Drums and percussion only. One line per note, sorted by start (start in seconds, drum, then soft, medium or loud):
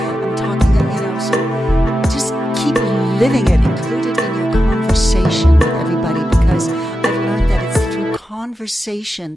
0.61 kick loud
0.61 cabasa medium
0.80 low conga medium
0.97 cabasa soft
1.33 cross-stick medium
1.33 cabasa medium
2.04 kick loud
2.04 cabasa medium
2.76 cross-stick medium
2.76 cabasa medium
3.47 kick loud
3.47 cabasa medium
3.65 low conga medium
3.83 cabasa soft
4.18 cross-stick medium
4.18 cabasa soft
4.89 kick loud
4.89 cabasa soft
5.25 low conga medium
5.61 cross-stick medium
5.61 cabasa medium
6.32 kick loud
6.32 cabasa medium
6.51 low conga medium
6.69 cabasa soft
7.04 cross-stick medium
7.04 cabasa soft
7.75 kick loud
7.75 cabasa soft